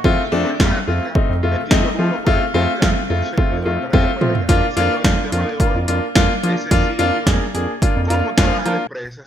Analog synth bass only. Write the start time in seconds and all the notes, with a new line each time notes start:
0.04 F2
0.32 F2
0.60 F2
0.88 F2
1.29 F2
1.43 F2
1.71 F2
1.99 F3
2.27 F2
2.54 F2
2.82 F2
3.10 F2
3.52 F2
3.65 F2
3.94 F2
4.21 F3
4.49 F2
4.77 F2
5.04 F2
5.32 F2
5.74 F2
5.88 F2
6.16 F2
6.43 F3
6.71 F2
6.99 F2
7.27 F2
7.54 F2
7.96 F2
8.10 F2
8.38 F2
8.65 F3